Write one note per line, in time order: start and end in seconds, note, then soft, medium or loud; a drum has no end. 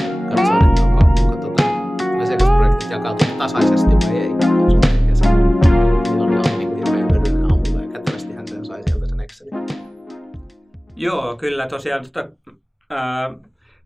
0.00 2.35 D#3 medium
0.00 0.38 F#3 medium
0.00 0.33 A#3 medium
0.00 0.35 C#4 medium
0.00 2.35 C#4 medium
0.00 0.40 F#4 loud
0.00 2.35 F5 medium
0.00 2.40 F5 medium
0.32 0.42 F3 medium
0.32 1.39 A#3 medium
0.32 1.40 C#4 medium
0.36 1.42 F#3 medium
0.36 1.40 F4 medium
0.36 1.59 A#4 loud
0.36 closed hi-hat medium
0.61 1.29 F1 loud
0.61 kick medium
0.77 closed hi-hat medium
1.01 kick loud
1.17 closed hi-hat medium
1.58 2.00 G#4 medium
1.58 snare loud
1.58 closed hi-hat medium
1.99 2.41 F#4 medium
1.99 closed hi-hat medium
2.38 2.73 F1 loud
2.38 4.79 F3 medium
2.38 4.79 C4 medium
2.38 4.79 D#4 medium
2.38 5.59 G#4 medium
2.38 4.79 G#4 medium
2.38 closed hi-hat medium
2.81 closed hi-hat medium
3.19 snare loud
3.19 closed hi-hat medium
3.57 4.11 F3 medium
3.57 4.11 G#3 medium
3.57 4.12 C4 medium
3.57 4.13 D#4 medium
3.61 closed hi-hat medium
3.87 3.99 G#1 medium
4.01 closed hi-hat medium
4.39 4.81 F3 medium
4.39 4.81 G#3 medium
4.39 4.82 C4 medium
4.39 closed hi-hat medium
4.43 4.83 F4 medium
4.68 4.80 F1 loud
4.83 5.50 D#1 loud
4.83 snare loud
4.83 closed hi-hat medium
5.21 5.51 F#3 medium
5.21 5.51 G#3 medium
5.21 5.52 C#4 medium
5.21 closed hi-hat medium
5.25 5.53 F4 medium
5.61 5.97 D#1 loud
5.61 6.00 F#3 loud
5.61 6.01 A#3 loud
5.61 6.02 C#4 loud
5.61 kick loud
5.61 closed hi-hat medium
5.65 6.02 F4 loud
6.05 closed hi-hat medium
6.28 6.65 F#3 medium
6.28 6.66 A#3 medium
6.28 6.66 C#4 medium
6.32 6.67 F4 loud
6.44 snare loud
6.44 closed hi-hat medium
6.83 7.88 F#3 medium
6.83 7.89 A#3 medium
6.83 7.89 C#4 medium
6.83 closed hi-hat medium
6.87 7.90 D#4 loud
7.10 7.77 F1 medium
7.10 kick medium
7.25 closed hi-hat medium
7.50 kick medium
7.65 closed hi-hat medium
8.07 snare loud
8.07 closed hi-hat medium
8.47 closed hi-hat medium
8.87 9.21 F1 loud
8.87 kick loud
8.87 closed hi-hat medium
9.29 closed hi-hat medium
9.52 9.89 G#3 medium
9.52 9.90 C4 medium
9.52 9.90 D#4 medium
9.52 9.91 F4 medium
9.68 snare loud
9.68 closed hi-hat medium
10.07 10.60 G#3 medium
10.07 10.61 C4 medium
10.07 10.61 D#4 medium
10.07 closed hi-hat medium
10.11 10.62 F4 medium
10.34 10.47 F#1 medium
10.34 kick medium
10.50 closed hi-hat medium
10.74 kick medium
10.87 11.29 G#3 medium
10.87 11.30 C4 medium
10.87 11.30 D#4 medium
10.87 kick medium
10.87 closed hi-hat medium
10.91 11.31 F4 loud
11.16 11.28 G#1 medium
11.29 11.98 E1 loud
11.29 11.99 G3 medium
11.29 12.00 B3 medium
11.29 12.00 D4 medium
11.29 snare loud
11.29 closed hi-hat medium
11.34 12.01 F#4 medium
11.72 closed hi-hat medium